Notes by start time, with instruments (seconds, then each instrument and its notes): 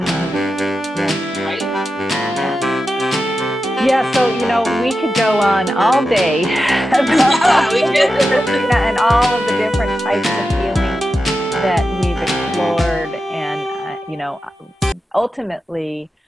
0.07 baritone saxophone C2, grand piano G3 C4 E4 G4, alto saxophone E4, snare, clap
0.33 baritone saxophone G2, grand piano G3 B3 D4 G4, alto saxophone D4
0.58 baritone saxophone G2, closed hi-hat
0.84 closed hi-hat
0.97 baritone saxophone G2, closed hi-hat
1.09 grand piano G3 B3 D4 E4, alto saxophone E4, snare, clap, closed hi-hat
1.35 baritone saxophone G2, closed hi-hat
1.60 grand piano G3 B3 D4 G4, baritone saxophone G3, alto saxophone D4, closed hi-hat
1.73 baritone saxophone G3
1.86 closed hi-hat
1.98 baritone saxophone G2
2.11 baritone saxophone A2, grand piano G3 B3 D4 G4, alto saxophone F4, snare, clap, closed hi-hat
2.36 baritone saxophone C#3, closed hi-hat
2.62 baritone saxophone C3, grand piano G3 C4 E4 G4, alto saxophone E4, closed hi-hat
2.87 alto saxophone G4, closed hi-hat
3.00 baritone saxophone C3, closed hi-hat
3.12 grand piano G3 C4 E4 G4, alto saxophone A4, snare, clap, closed hi-hat
3.38 baritone saxophone C3, closed hi-hat
3.63 grand piano G3 C4 E4 A4, baritone saxophone C4, alto saxophone G4, closed hi-hat
3.76 baritone saxophone C4
3.89 closed hi-hat
4.02 baritone saxophone C3
4.14 baritone saxophone C3, grand piano G3 C4 E4 A4, alto saxophone G4, snare, clap, closed hi-hat
4.40 baritone saxophone F#2, closed hi-hat
4.65 baritone saxophone F2, grand piano A3 C4 F4 A4, alto saxophone F4, closed hi-hat
4.91 alto saxophone A4, closed hi-hat
5.16 grand piano A3 C4 F4 A4, snare, clap, closed hi-hat
5.42 baritone saxophone F2, closed hi-hat
5.67 grand piano A3 C4 F4 B4, closed hi-hat
5.80 baritone saxophone F3
5.92 baritone saxophone C3, closed hi-hat
6.05 baritone saxophone E2
6.17 baritone saxophone F2, grand piano A3 C4 F4 A4, snare, clap, closed hi-hat
6.43 baritone saxophone C#2, closed hi-hat
6.56 closed hi-hat
6.68 baritone saxophone C2, grand piano G3 C4 E4 G4, closed hi-hat
6.94 alto saxophone E4, closed hi-hat
7.07 baritone saxophone C2, closed hi-hat
7.19 grand piano G3 C4 E4 G4, snare, clap, closed hi-hat
7.45 baritone saxophone C2, alto saxophone G4, closed hi-hat
7.70 baritone saxophone C3, grand piano G3 C4 E4 G4, closed hi-hat
7.83 baritone saxophone C3
7.96 closed hi-hat
8.08 baritone saxophone C2, alto saxophone A4
8.21 baritone saxophone C2, grand piano G3 C4 E4 G4, snare, clap, closed hi-hat
8.46 baritone saxophone G2, grand piano G3 B3 D4 G4, alto saxophone B4, closed hi-hat
8.72 baritone saxophone G2, kick, closed hi-hat
8.97 alto saxophone B4, closed hi-hat
9.10 baritone saxophone G2, kick, closed hi-hat
9.23 grand piano G3 B3 D4 G4, snare, clap, closed hi-hat
9.48 baritone saxophone G2, closed hi-hat
9.73 grand piano G3 B3 D4 G4, baritone saxophone G3, kick, closed hi-hat
9.86 baritone saxophone G3
9.99 closed hi-hat
10.12 baritone saxophone G2
10.24 baritone saxophone A2, grand piano G3 B3 D4 G4, alto saxophone F4, snare, clap, closed hi-hat
10.50 baritone saxophone C#3, kick, closed hi-hat
10.75 baritone saxophone C2, grand piano G3 C4 E4 G4, alto saxophone E4, kick, closed hi-hat
11.01 alto saxophone G4, closed hi-hat
11.14 baritone saxophone C2, kick, closed hi-hat
11.26 grand piano G3 C4 E4 A4, alto saxophone A4, snare, clap, closed hi-hat
11.52 baritone saxophone C2, closed hi-hat
11.77 baritone saxophone C3, grand piano G3 C4 E4 G4, alto saxophone G4, kick, closed hi-hat
12.03 kick, closed hi-hat
12.15 baritone saxophone C2
12.28 baritone saxophone C2, grand piano G3 C4 E4 G4, alto saxophone G4, snare, clap, closed hi-hat
12.54 baritone saxophone G#2, closed hi-hat
12.79 alto saxophone F4, kick, snare
13.04 alto saxophone G4
14.82 baritone saxophone C3, alto saxophone G4, kick, closed hi-hat, crash, impact, shaker